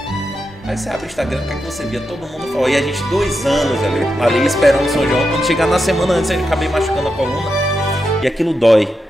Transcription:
0.07 G1 G2 B5
0.35 G3 D4 G4 D5 G5
0.63 A1 A2 F#5
0.92 G3 C#4 E4 A4 E5
1.22 D2 D3 D5
1.51 F#3 D4 F#4 A4
1.80 A1 A2
2.09 F#3 D4 F#4 A4
2.38 G1 B3 G4 G5 D6
2.53 B5
2.66 A4 A5 D6
2.81 B5
2.94 G3 B4 B5 D6
3.09 B5
3.21 D5 D6
3.35 B5
3.48 E4 B4 G5 B5
3.61 E5
3.75 A4 G5 A5
3.88 E5
4.01 G4 G5
4.14 E5
4.27 C5 G5 C6
4.40 E5
4.53 B1 D4 G4 B4 G5
4.66 D5
4.80 A4 B4 A5
4.92 D5
5.05 A1 B4 C5 B5
5.18 E5
5.32 C5 C6
5.46 E5
5.58 D2 F#4 A4 A5
5.73 F#5
5.87 A5
6.01 F#5
6.14 G4 G5 A5
6.27 F#4 F#5
6.41 E4 E5 A5
6.55 F#4 F#5
6.69 G1 G4 G5 B5
6.83 G5
6.97 A4 A5 B5
7.10 G5
7.23 G4 B4 B5
7.37 G5
7.50 D5 B5 D6
7.63 G5
7.77 B4 G5 B5
7.91 E5
8.04 A4 G5 A5
8.17 E5

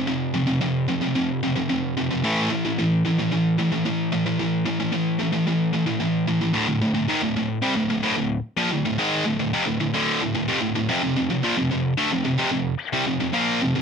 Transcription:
0.07 F2 C3
0.34 F2 C3
0.47 F2 C3
0.61 F2 C3
0.88 F2 C3
1.02 F2 C3
1.15 F2 C3
1.43 F2 C3
1.55 F2 C3
1.69 F2 C3
1.97 F2 C3
2.10 F2 C3
2.24 A2 E3 A3
2.50 A2 E3
2.65 A2 E3
2.79 A2 E3
3.05 A2 E3
3.18 A2 E3
3.31 A2 E3
3.58 A2 E3
3.72 A2 E3
3.85 A2 E3
4.12 A2 E3
4.26 A2 E3
4.39 A2 E3
4.66 A2 E3
4.79 A2 E3
4.92 A2 E3
5.19 A2 E3
5.32 A2 E3
5.47 A2 E3
5.73 A2 E3
5.86 A2 E3
6.00 A2 E3
6.28 A2 E3
6.41 A2 E3
6.53 D2 A2
6.68 D2 A2
6.81 D2 A2
6.94 D2 A2
7.08 G#2 D#3
7.22 D2 A2
7.36 D2 A2
7.62 C3 G3
7.76 D2 A2
7.89 D2 A2
8.03 D2 A2
8.16 D2 A2
8.57 A#2 F3
8.71 D2 A2
8.85 D2 A2
8.98 G#2 D#3 G#3
9.26 D2 A2
9.39 D2 A2
9.53 F2 C3
9.66 D2 A2
9.80 D2 A2
9.94 D2 A2 D3
10.21 D2 A2
10.35 D2 A2
10.48 F2 C3
10.61 D2 A2
10.75 D2 A2
10.89 F2 C3
11.03 F2 C3
11.16 F2 C3
11.30 F2 C3
11.43 A#2 F3
11.57 F2 C3
11.71 F2 C3
11.98 D3 A3
12.12 F2 C3
12.25 F2 C3
12.38 F2 C3
12.52 F2 C3
12.93 C3 G3
13.06 F2 C3
13.20 F2 C3
13.33 A#2 F3 A#3
13.62 F2 C3
13.75 F2 C3

